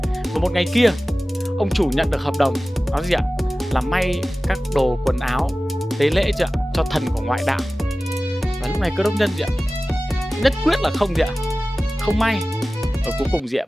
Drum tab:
HH |x-----x-----x-----x-----x-----------o-----x-----x-----x-----x-----x-----x--x--x--x--------------|x-----x-----x-----x-----x-----------x-----x-----x-----x-----x-----x-----x---x---x---------------|x-----x-----x-----x-----x-----------x-----x-----x-----x-----x-----x-----x---x---x---------------|x-----x-----x-----x-----x-----------x-----x-----x-----x-----x-----x-----x---x---x---------------|
SD |------------o-----------------------------------o-----------------------------------------------|------------------------------------------------o-----------------------------------------------|------------o-----------------------------------o-----------------------------------------------|------------------------------------------------o-----------------------------------------------|
BD |o-----------------o-----------------------------------------o-----------------------------------|o-----------------o-----------------------------------------o-----o-----------------o-----------|o-----------------o-----------------------------------------o-----------------------------------|o-----------------o-----------------------------------------o-----o-----------------o-----------|

HH |x-----x-----x-----x-----x-----------o-----x-----x-----x-----x-----x-----x--x--x--x--------------|x-----x-----x-----x-----x-----------x-----x-----x-----x-----x-----x-----x---x---x---------------|x-----x-----x-----x-----x-----------x-----x-----x-----x-----x-----x-----x---x---x---------------|x-----x-----x-----x-----x-----------x-----x-----x-----x-----x-----x-----x---x---x---------------|
SD |------------o-----------------------------------o-----------------------------------------------|------------------------------------------------o-----------------------------------------------|------------o-----------------------------------o-----------------------------------------------|------------------------------------------------o-----------------------------------------------|
BD |o-----------------o-----------------------------------------o-----------------------------------|o-----------------o-----------------------------------------o-----o-----------------o-----------|o-----------------o-----------------------------------------o-----------------------------------|o-----------------o-----------------------------------------o-----o-----------------o-----------|